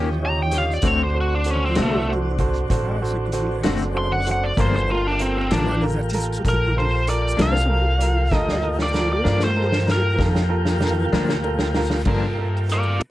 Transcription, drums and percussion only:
0, 0, Header, 1, 2, 480
1, 0, Start_track
1, 0, Key_signature, -2, "minor"
1, 0, Tempo, 623701
1, 646, Time_signature, 12, 3, 24, 8
1, 10027, End_track
2, 0, Start_track
2, 0, Title_t, "Drums"
2, 396, Note_on_c, 9, 42, 67
2, 403, Note_on_c, 9, 38, 32
2, 473, Note_off_c, 9, 42, 0
2, 480, Note_off_c, 9, 38, 0
2, 630, Note_on_c, 9, 42, 86
2, 638, Note_on_c, 9, 36, 112
2, 707, Note_off_c, 9, 42, 0
2, 715, Note_off_c, 9, 36, 0
2, 1109, Note_on_c, 9, 42, 55
2, 1186, Note_off_c, 9, 42, 0
2, 1349, Note_on_c, 9, 42, 81
2, 1357, Note_on_c, 9, 38, 108
2, 1426, Note_off_c, 9, 42, 0
2, 1434, Note_off_c, 9, 38, 0
2, 1835, Note_on_c, 9, 42, 53
2, 1838, Note_on_c, 9, 36, 70
2, 1912, Note_off_c, 9, 42, 0
2, 1915, Note_off_c, 9, 36, 0
2, 2078, Note_on_c, 9, 36, 87
2, 2079, Note_on_c, 9, 42, 79
2, 2155, Note_off_c, 9, 36, 0
2, 2156, Note_off_c, 9, 42, 0
2, 2555, Note_on_c, 9, 42, 56
2, 2632, Note_off_c, 9, 42, 0
2, 2797, Note_on_c, 9, 42, 74
2, 2804, Note_on_c, 9, 38, 98
2, 2874, Note_off_c, 9, 42, 0
2, 2881, Note_off_c, 9, 38, 0
2, 3283, Note_on_c, 9, 42, 58
2, 3360, Note_off_c, 9, 42, 0
2, 3520, Note_on_c, 9, 36, 107
2, 3520, Note_on_c, 9, 42, 82
2, 3597, Note_off_c, 9, 36, 0
2, 3597, Note_off_c, 9, 42, 0
2, 3995, Note_on_c, 9, 42, 57
2, 4072, Note_off_c, 9, 42, 0
2, 4238, Note_on_c, 9, 42, 87
2, 4246, Note_on_c, 9, 38, 107
2, 4315, Note_off_c, 9, 42, 0
2, 4323, Note_off_c, 9, 38, 0
2, 4717, Note_on_c, 9, 42, 58
2, 4794, Note_off_c, 9, 42, 0
2, 4962, Note_on_c, 9, 36, 82
2, 4964, Note_on_c, 9, 42, 86
2, 5038, Note_off_c, 9, 36, 0
2, 5041, Note_off_c, 9, 42, 0
2, 5443, Note_on_c, 9, 42, 71
2, 5520, Note_off_c, 9, 42, 0
2, 5686, Note_on_c, 9, 42, 85
2, 5694, Note_on_c, 9, 38, 108
2, 5763, Note_off_c, 9, 42, 0
2, 5771, Note_off_c, 9, 38, 0
2, 6161, Note_on_c, 9, 42, 64
2, 6238, Note_off_c, 9, 42, 0
2, 6400, Note_on_c, 9, 36, 101
2, 6401, Note_on_c, 9, 38, 64
2, 6476, Note_off_c, 9, 36, 0
2, 6478, Note_off_c, 9, 38, 0
2, 6530, Note_on_c, 9, 38, 54
2, 6607, Note_off_c, 9, 38, 0
2, 6763, Note_on_c, 9, 38, 53
2, 6840, Note_off_c, 9, 38, 0
2, 6883, Note_on_c, 9, 38, 61
2, 6960, Note_off_c, 9, 38, 0
2, 7119, Note_on_c, 9, 38, 70
2, 7196, Note_off_c, 9, 38, 0
2, 7232, Note_on_c, 9, 38, 59
2, 7309, Note_off_c, 9, 38, 0
2, 7483, Note_on_c, 9, 38, 67
2, 7560, Note_off_c, 9, 38, 0
2, 7605, Note_on_c, 9, 38, 79
2, 7682, Note_off_c, 9, 38, 0
2, 7840, Note_on_c, 9, 36, 87
2, 7846, Note_on_c, 9, 38, 80
2, 7916, Note_off_c, 9, 36, 0
2, 7923, Note_off_c, 9, 38, 0
2, 7967, Note_on_c, 9, 38, 72
2, 8044, Note_off_c, 9, 38, 0
2, 8200, Note_on_c, 9, 38, 65
2, 8277, Note_off_c, 9, 38, 0
2, 8317, Note_on_c, 9, 38, 85
2, 8394, Note_off_c, 9, 38, 0
2, 8565, Note_on_c, 9, 38, 86
2, 8642, Note_off_c, 9, 38, 0
2, 8688, Note_on_c, 9, 38, 82
2, 8765, Note_off_c, 9, 38, 0
2, 8917, Note_on_c, 9, 38, 83
2, 8994, Note_off_c, 9, 38, 0
2, 9039, Note_on_c, 9, 38, 107
2, 9116, Note_off_c, 9, 38, 0
2, 9158, Note_on_c, 9, 38, 85
2, 9235, Note_off_c, 9, 38, 0
2, 9274, Note_on_c, 9, 49, 86
2, 9282, Note_on_c, 9, 36, 104
2, 9351, Note_off_c, 9, 49, 0
2, 9359, Note_off_c, 9, 36, 0
2, 9769, Note_on_c, 9, 42, 50
2, 9846, Note_off_c, 9, 42, 0
2, 10027, End_track
0, 0, End_of_file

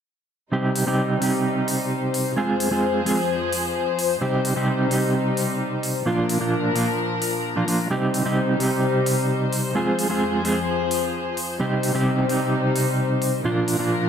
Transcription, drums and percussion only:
0, 0, Header, 1, 2, 480
1, 0, Start_track
1, 0, Key_signature, -3, "minor"
1, 0, Tempo, 461538
1, 546, Time_signature, 4, 2, 24, 8
1, 14652, End_track
2, 0, Start_track
2, 0, Title_t, "Drums"
2, 786, Note_on_c, 9, 46, 95
2, 890, Note_off_c, 9, 46, 0
2, 1266, Note_on_c, 9, 46, 86
2, 1370, Note_off_c, 9, 46, 0
2, 1746, Note_on_c, 9, 46, 97
2, 1850, Note_off_c, 9, 46, 0
2, 2227, Note_on_c, 9, 46, 84
2, 2331, Note_off_c, 9, 46, 0
2, 2707, Note_on_c, 9, 46, 100
2, 2811, Note_off_c, 9, 46, 0
2, 3186, Note_on_c, 9, 46, 85
2, 3290, Note_off_c, 9, 46, 0
2, 3666, Note_on_c, 9, 46, 97
2, 3770, Note_off_c, 9, 46, 0
2, 4146, Note_on_c, 9, 46, 87
2, 4250, Note_off_c, 9, 46, 0
2, 4626, Note_on_c, 9, 46, 100
2, 4730, Note_off_c, 9, 46, 0
2, 5107, Note_on_c, 9, 46, 95
2, 5211, Note_off_c, 9, 46, 0
2, 5587, Note_on_c, 9, 46, 97
2, 5691, Note_off_c, 9, 46, 0
2, 6067, Note_on_c, 9, 46, 84
2, 6171, Note_off_c, 9, 46, 0
2, 6546, Note_on_c, 9, 46, 99
2, 6650, Note_off_c, 9, 46, 0
2, 7026, Note_on_c, 9, 46, 90
2, 7130, Note_off_c, 9, 46, 0
2, 7506, Note_on_c, 9, 46, 102
2, 7610, Note_off_c, 9, 46, 0
2, 7987, Note_on_c, 9, 46, 89
2, 8091, Note_off_c, 9, 46, 0
2, 8467, Note_on_c, 9, 46, 93
2, 8571, Note_off_c, 9, 46, 0
2, 8947, Note_on_c, 9, 46, 86
2, 9051, Note_off_c, 9, 46, 0
2, 9426, Note_on_c, 9, 46, 99
2, 9530, Note_off_c, 9, 46, 0
2, 9906, Note_on_c, 9, 46, 85
2, 10010, Note_off_c, 9, 46, 0
2, 10387, Note_on_c, 9, 46, 91
2, 10491, Note_off_c, 9, 46, 0
2, 10867, Note_on_c, 9, 46, 82
2, 10971, Note_off_c, 9, 46, 0
2, 11347, Note_on_c, 9, 46, 98
2, 11451, Note_off_c, 9, 46, 0
2, 11827, Note_on_c, 9, 46, 80
2, 11931, Note_off_c, 9, 46, 0
2, 12307, Note_on_c, 9, 46, 96
2, 12411, Note_off_c, 9, 46, 0
2, 12786, Note_on_c, 9, 46, 80
2, 12890, Note_off_c, 9, 46, 0
2, 13266, Note_on_c, 9, 46, 92
2, 13370, Note_off_c, 9, 46, 0
2, 13746, Note_on_c, 9, 46, 80
2, 13850, Note_off_c, 9, 46, 0
2, 14226, Note_on_c, 9, 46, 93
2, 14330, Note_off_c, 9, 46, 0
2, 14652, End_track
0, 0, End_of_file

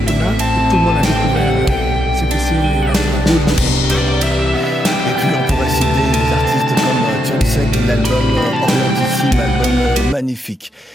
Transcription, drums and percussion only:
0, 0, Header, 1, 2, 480
1, 0, Start_track
1, 0, Key_signature, 1, "major"
1, 0, Tempo, 637620
1, 1261, Time_signature, 3, 2, 24, 8
1, 7629, End_track
2, 0, Start_track
2, 0, Title_t, "Drums"
2, 58, Note_on_c, 9, 51, 49
2, 133, Note_off_c, 9, 51, 0
2, 296, Note_on_c, 9, 51, 51
2, 371, Note_off_c, 9, 51, 0
2, 777, Note_on_c, 9, 38, 69
2, 777, Note_on_c, 9, 51, 54
2, 852, Note_off_c, 9, 38, 0
2, 852, Note_off_c, 9, 51, 0
2, 1260, Note_on_c, 9, 51, 50
2, 1261, Note_on_c, 9, 36, 91
2, 1336, Note_off_c, 9, 36, 0
2, 1336, Note_off_c, 9, 51, 0
2, 1738, Note_on_c, 9, 51, 45
2, 1813, Note_off_c, 9, 51, 0
2, 2217, Note_on_c, 9, 38, 74
2, 2217, Note_on_c, 9, 51, 52
2, 2292, Note_off_c, 9, 38, 0
2, 2292, Note_off_c, 9, 51, 0
2, 2453, Note_on_c, 9, 38, 50
2, 2528, Note_off_c, 9, 38, 0
2, 2613, Note_on_c, 9, 38, 65
2, 2689, Note_off_c, 9, 38, 0
2, 2692, Note_on_c, 9, 49, 94
2, 2695, Note_on_c, 9, 36, 88
2, 2767, Note_off_c, 9, 49, 0
2, 2771, Note_off_c, 9, 36, 0
2, 2933, Note_on_c, 9, 51, 59
2, 3008, Note_off_c, 9, 51, 0
2, 3171, Note_on_c, 9, 51, 60
2, 3246, Note_off_c, 9, 51, 0
2, 3652, Note_on_c, 9, 38, 70
2, 3652, Note_on_c, 9, 51, 64
2, 3727, Note_off_c, 9, 38, 0
2, 3727, Note_off_c, 9, 51, 0
2, 4134, Note_on_c, 9, 51, 58
2, 4135, Note_on_c, 9, 36, 93
2, 4210, Note_off_c, 9, 51, 0
2, 4211, Note_off_c, 9, 36, 0
2, 4375, Note_on_c, 9, 51, 53
2, 4451, Note_off_c, 9, 51, 0
2, 4620, Note_on_c, 9, 51, 56
2, 4695, Note_off_c, 9, 51, 0
2, 5098, Note_on_c, 9, 38, 77
2, 5098, Note_on_c, 9, 51, 58
2, 5173, Note_off_c, 9, 38, 0
2, 5173, Note_off_c, 9, 51, 0
2, 5578, Note_on_c, 9, 51, 57
2, 5579, Note_on_c, 9, 36, 96
2, 5653, Note_off_c, 9, 51, 0
2, 5654, Note_off_c, 9, 36, 0
2, 5822, Note_on_c, 9, 51, 57
2, 5897, Note_off_c, 9, 51, 0
2, 6061, Note_on_c, 9, 51, 59
2, 6136, Note_off_c, 9, 51, 0
2, 6537, Note_on_c, 9, 38, 76
2, 6537, Note_on_c, 9, 51, 62
2, 6612, Note_off_c, 9, 38, 0
2, 6612, Note_off_c, 9, 51, 0
2, 7017, Note_on_c, 9, 36, 97
2, 7018, Note_on_c, 9, 51, 66
2, 7092, Note_off_c, 9, 36, 0
2, 7094, Note_off_c, 9, 51, 0
2, 7257, Note_on_c, 9, 51, 58
2, 7332, Note_off_c, 9, 51, 0
2, 7499, Note_on_c, 9, 51, 62
2, 7574, Note_off_c, 9, 51, 0
2, 7629, End_track
0, 0, End_of_file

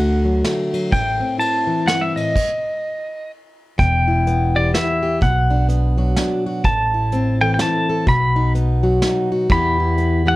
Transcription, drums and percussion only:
0, 0, Header, 1, 2, 480
1, 0, Start_track
1, 0, Key_signature, 1, "minor"
1, 0, Tempo, 476569
1, 930, Time_signature, 3, 2, 24, 8
1, 10427, End_track
2, 0, Start_track
2, 0, Title_t, "Drums"
2, 448, Note_on_c, 9, 38, 58
2, 448, Note_on_c, 9, 51, 46
2, 549, Note_off_c, 9, 38, 0
2, 549, Note_off_c, 9, 51, 0
2, 740, Note_on_c, 9, 51, 50
2, 841, Note_off_c, 9, 51, 0
2, 930, Note_on_c, 9, 36, 84
2, 931, Note_on_c, 9, 51, 51
2, 1031, Note_off_c, 9, 36, 0
2, 1031, Note_off_c, 9, 51, 0
2, 1414, Note_on_c, 9, 51, 49
2, 1514, Note_off_c, 9, 51, 0
2, 1894, Note_on_c, 9, 38, 65
2, 1894, Note_on_c, 9, 51, 41
2, 1994, Note_off_c, 9, 38, 0
2, 1994, Note_off_c, 9, 51, 0
2, 2186, Note_on_c, 9, 51, 46
2, 2286, Note_off_c, 9, 51, 0
2, 2373, Note_on_c, 9, 36, 82
2, 2376, Note_on_c, 9, 49, 67
2, 2474, Note_off_c, 9, 36, 0
2, 2476, Note_off_c, 9, 49, 0
2, 3817, Note_on_c, 9, 36, 92
2, 3821, Note_on_c, 9, 42, 56
2, 3918, Note_off_c, 9, 36, 0
2, 3921, Note_off_c, 9, 42, 0
2, 4300, Note_on_c, 9, 42, 51
2, 4400, Note_off_c, 9, 42, 0
2, 4779, Note_on_c, 9, 38, 65
2, 4779, Note_on_c, 9, 42, 53
2, 4879, Note_off_c, 9, 38, 0
2, 4879, Note_off_c, 9, 42, 0
2, 5257, Note_on_c, 9, 36, 93
2, 5258, Note_on_c, 9, 42, 53
2, 5357, Note_off_c, 9, 36, 0
2, 5359, Note_off_c, 9, 42, 0
2, 5735, Note_on_c, 9, 42, 51
2, 5836, Note_off_c, 9, 42, 0
2, 6209, Note_on_c, 9, 38, 71
2, 6209, Note_on_c, 9, 42, 50
2, 6310, Note_off_c, 9, 38, 0
2, 6310, Note_off_c, 9, 42, 0
2, 6690, Note_on_c, 9, 42, 49
2, 6693, Note_on_c, 9, 36, 88
2, 6791, Note_off_c, 9, 42, 0
2, 6794, Note_off_c, 9, 36, 0
2, 7172, Note_on_c, 9, 42, 52
2, 7272, Note_off_c, 9, 42, 0
2, 7646, Note_on_c, 9, 38, 71
2, 7646, Note_on_c, 9, 42, 53
2, 7747, Note_off_c, 9, 38, 0
2, 7747, Note_off_c, 9, 42, 0
2, 8126, Note_on_c, 9, 42, 59
2, 8128, Note_on_c, 9, 36, 92
2, 8227, Note_off_c, 9, 42, 0
2, 8229, Note_off_c, 9, 36, 0
2, 8612, Note_on_c, 9, 42, 51
2, 8713, Note_off_c, 9, 42, 0
2, 9084, Note_on_c, 9, 38, 71
2, 9084, Note_on_c, 9, 42, 53
2, 9185, Note_off_c, 9, 38, 0
2, 9185, Note_off_c, 9, 42, 0
2, 9563, Note_on_c, 9, 42, 56
2, 9566, Note_on_c, 9, 36, 101
2, 9664, Note_off_c, 9, 42, 0
2, 9667, Note_off_c, 9, 36, 0
2, 10050, Note_on_c, 9, 42, 48
2, 10150, Note_off_c, 9, 42, 0
2, 10427, End_track
0, 0, End_of_file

